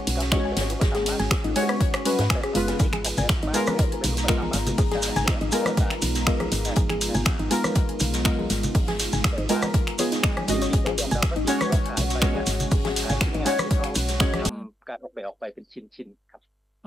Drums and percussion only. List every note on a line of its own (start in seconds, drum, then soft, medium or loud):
0.07 closed hi-hat medium
0.07 open hi-hat loud
0.07 ride medium
0.20 snare medium
0.20 closed hi-hat medium
0.32 finger snap loud
0.32 kick loud
0.32 snare loud
0.32 closed hi-hat medium
0.56 snare medium
0.56 closed hi-hat medium
0.56 open hi-hat medium
0.56 ride medium
0.70 closed hi-hat medium
0.81 kick loud
0.81 snare medium
0.81 closed hi-hat medium
0.95 snare medium
0.95 closed hi-hat soft
1.06 snare medium
1.06 closed hi-hat medium
1.06 open hi-hat loud
1.06 ride medium
1.20 snare soft
1.20 closed hi-hat soft
1.31 finger snap loud
1.31 kick loud
1.31 snare loud
1.31 closed hi-hat medium
1.31 closed hi-hat loud
1.44 closed hi-hat soft
1.56 closed hi-hat medium
1.56 open hi-hat medium
1.56 ride medium
1.69 cross-stick medium
1.69 closed hi-hat soft
1.81 kick loud
1.81 closed hi-hat medium
1.94 finger snap soft
1.94 cross-stick medium
1.94 closed hi-hat soft
2.05 closed hi-hat medium
2.05 open hi-hat loud
2.05 ride medium
2.19 snare medium
2.19 closed hi-hat medium
2.30 finger snap loud
2.30 kick loud
2.30 snare loud
2.30 closed hi-hat medium
2.43 cross-stick medium
2.43 closed hi-hat soft
2.55 closed hi-hat medium
2.55 open hi-hat medium
2.55 ride medium
2.68 snare soft
2.68 closed hi-hat medium
2.79 kick loud
2.79 closed hi-hat medium
2.79 maracas soft
2.93 finger snap soft
2.93 closed hi-hat soft
2.93 high conga medium
3.05 closed hi-hat medium
3.05 open hi-hat loud
3.05 ride medium
3.05 maracas medium
3.17 closed hi-hat soft
3.17 low conga loud
3.17 maracas medium
3.29 finger snap loud
3.29 kick loud
3.29 snare loud
3.29 closed hi-hat medium
3.29 high conga medium
3.29 maracas soft
3.43 closed hi-hat soft
3.54 closed hi-hat medium
3.54 open hi-hat medium
3.54 ride medium
3.54 maracas medium
3.66 cross-stick medium
3.66 closed hi-hat soft
3.66 high conga medium
3.66 maracas soft
3.79 kick loud
3.79 closed hi-hat medium
3.79 maracas soft
3.92 closed hi-hat soft
4.04 closed hi-hat medium
4.04 open hi-hat loud
4.04 ride medium
4.04 high conga medium
4.04 low conga medium
4.04 maracas medium
4.17 snare medium
4.17 closed hi-hat medium
4.17 maracas soft
4.28 finger snap loud
4.28 kick loud
4.28 snare loud
4.28 closed hi-hat medium
4.28 maracas soft
4.42 high conga loud
4.53 snare soft
4.53 closed hi-hat medium
4.53 open hi-hat medium
4.53 ride medium
4.53 muted conga medium
4.53 maracas loud
4.67 closed hi-hat medium
4.67 low conga medium
4.67 maracas medium
4.78 kick loud
4.78 closed hi-hat medium
4.78 open hi-hat medium
4.78 muted conga medium
4.78 maracas soft
4.91 snare soft
4.91 closed hi-hat soft
4.91 high conga medium
5.02 snare medium
5.02 closed hi-hat medium
5.02 open hi-hat loud
5.02 ride medium
5.02 maracas loud
5.16 snare soft
5.16 closed hi-hat soft
5.16 low conga loud
5.16 maracas medium
5.27 finger snap loud
5.27 kick loud
5.27 snare loud
5.27 closed hi-hat medium
5.27 high conga medium
5.27 maracas soft
5.41 closed hi-hat soft
5.52 closed hi-hat medium
5.52 open hi-hat loud
5.52 ride medium
5.52 maracas loud
5.65 cross-stick medium
5.65 closed hi-hat soft
5.65 high conga medium
5.65 maracas soft
5.77 kick loud
5.77 closed hi-hat medium
5.77 maracas soft
5.90 finger snap soft
5.90 closed hi-hat soft
6.02 closed hi-hat medium
6.02 open hi-hat loud
6.02 ride medium
6.02 high conga medium
6.02 maracas medium
6.15 snare medium
6.15 closed hi-hat medium
6.15 maracas soft
6.27 finger snap loud
6.27 kick loud
6.27 snare loud
6.27 closed hi-hat medium
6.27 maracas soft
6.40 cross-stick medium
6.40 closed hi-hat soft
6.40 high conga loud
6.52 closed hi-hat medium
6.52 open hi-hat loud
6.52 ride medium
6.52 maracas medium
6.65 snare soft
6.65 closed hi-hat medium
6.65 maracas medium
6.75 kick loud
6.75 closed hi-hat medium
6.75 maracas soft
6.90 finger snap soft
6.90 closed hi-hat soft
6.90 high conga loud
7.01 closed hi-hat medium
7.01 open hi-hat loud
7.01 ride medium
7.01 maracas loud
7.14 closed hi-hat soft
7.14 low conga medium
7.14 maracas medium
7.25 finger snap loud
7.25 kick loud
7.25 snare loud
7.25 closed hi-hat loud
7.25 closed hi-hat medium
7.25 high conga medium
7.25 maracas soft
7.39 closed hi-hat soft
7.51 closed hi-hat medium
7.51 open hi-hat loud
7.51 ride medium
7.51 maracas medium
7.64 cross-stick medium
7.64 closed hi-hat soft
7.64 high conga medium
7.64 maracas medium
7.75 kick loud
7.75 closed hi-hat medium
7.75 maracas soft
7.89 closed hi-hat soft
8.00 closed hi-hat medium
8.00 open hi-hat loud
8.00 ride medium
8.00 high conga medium
8.00 low conga medium
8.00 maracas loud
8.13 snare medium
8.13 closed hi-hat medium
8.13 maracas medium
8.25 finger snap loud
8.25 kick loud
8.25 snare loud
8.25 closed hi-hat medium
8.25 maracas soft
8.39 high conga loud
8.49 snare soft
8.49 closed hi-hat medium
8.49 open hi-hat loud
8.49 ride medium
8.49 muted conga medium
8.49 maracas medium
8.63 closed hi-hat soft
8.63 low conga loud
8.63 maracas medium
8.75 kick loud
8.75 closed hi-hat medium
8.75 open hi-hat medium
8.75 muted conga medium
8.75 maracas soft
8.87 snare medium
8.87 closed hi-hat soft
8.87 high conga loud
8.99 snare soft
8.99 closed hi-hat medium
8.99 open hi-hat loud
8.99 ride medium
8.99 maracas loud
9.12 snare soft
9.12 closed hi-hat soft
9.12 low conga loud
9.12 maracas medium
9.24 finger snap loud
9.24 kick loud
9.24 snare loud
9.24 closed hi-hat medium
9.24 high conga medium
9.24 maracas soft
9.38 closed hi-hat soft
9.49 closed hi-hat medium
9.49 open hi-hat loud
9.49 ride medium
9.49 maracas loud
9.62 cross-stick medium
9.62 closed hi-hat soft
9.62 high conga loud
9.62 maracas medium
9.74 kick loud
9.74 closed hi-hat medium
9.74 maracas soft
9.87 finger snap soft
9.87 closed hi-hat soft
9.98 closed hi-hat medium
9.98 open hi-hat loud
9.98 ride medium
9.98 high conga medium
9.98 maracas medium
10.12 snare medium
10.12 closed hi-hat medium
10.12 maracas medium
10.23 finger snap loud
10.23 kick loud
10.23 snare loud
10.23 closed hi-hat medium
10.23 closed hi-hat loud
10.23 maracas soft
10.37 cross-stick medium
10.37 closed hi-hat soft
10.37 high conga medium
10.48 closed hi-hat medium
10.48 open hi-hat loud
10.48 ride medium
10.48 maracas loud
10.62 snare soft
10.62 closed hi-hat medium
10.62 maracas medium
10.73 kick loud
10.73 closed hi-hat medium
10.73 maracas soft
10.86 finger snap soft
10.86 closed hi-hat soft
10.86 high conga medium
10.98 closed hi-hat medium
10.98 open hi-hat loud
10.98 ride medium
10.98 maracas loud
11.11 closed hi-hat soft
11.11 low conga loud
11.11 maracas medium
11.23 finger snap loud
11.23 kick loud
11.23 snare loud
11.23 closed hi-hat medium
11.23 high conga medium
11.23 maracas soft
11.36 closed hi-hat soft
11.47 closed hi-hat medium
11.47 open hi-hat loud
11.47 ride medium
11.47 maracas loud
11.61 cross-stick medium
11.61 closed hi-hat soft
11.61 high conga loud
11.61 maracas medium
11.72 kick loud
11.72 closed hi-hat medium
11.72 maracas soft
11.86 closed hi-hat soft
11.97 closed hi-hat medium
11.97 open hi-hat loud
11.97 ride medium
11.97 high conga medium
11.97 low conga medium
11.97 maracas medium
12.09 snare medium
12.09 closed hi-hat soft
12.09 maracas medium
12.21 finger snap loud
12.21 kick loud
12.21 snare loud
12.21 closed hi-hat medium
12.21 maracas soft
12.35 high conga medium
12.46 snare medium
12.46 closed hi-hat medium
12.46 open hi-hat medium
12.46 ride medium
12.46 muted conga medium
12.46 maracas loud
12.60 closed hi-hat medium
12.60 low conga medium
12.60 maracas medium
12.71 kick loud
12.71 closed hi-hat medium
12.71 open hi-hat medium
12.71 muted conga medium
12.71 maracas soft
12.85 snare medium
12.85 closed hi-hat soft
12.85 high conga medium
12.96 snare medium
12.96 closed hi-hat medium
12.96 open hi-hat loud
12.96 ride medium
12.96 maracas medium
13.09 snare soft
13.09 closed hi-hat soft
13.09 low conga medium
13.09 maracas soft
13.21 finger snap loud
13.21 kick loud
13.21 snare loud
13.21 closed hi-hat medium
13.21 high conga medium
13.21 maracas soft
13.34 closed hi-hat soft
13.46 closed hi-hat medium
13.46 open hi-hat medium
13.46 ride medium
13.46 maracas medium
13.58 cross-stick medium
13.58 closed hi-hat soft
13.58 high conga medium
13.58 maracas soft
13.71 kick loud
13.71 closed hi-hat medium
13.71 maracas soft
13.83 finger snap soft
13.83 closed hi-hat soft
13.95 closed hi-hat medium
13.95 open hi-hat loud
13.95 ride medium
13.95 high conga medium
13.95 maracas medium
14.08 snare medium
14.08 closed hi-hat medium
14.08 maracas medium
14.20 finger snap loud
14.20 kick loud
14.20 snare loud
14.20 closed hi-hat medium
14.20 maracas soft
14.34 cross-stick medium
14.34 closed hi-hat soft
14.34 high conga loud
14.45 closed hi-hat medium
14.45 open hi-hat medium
14.45 ride medium
14.45 maracas medium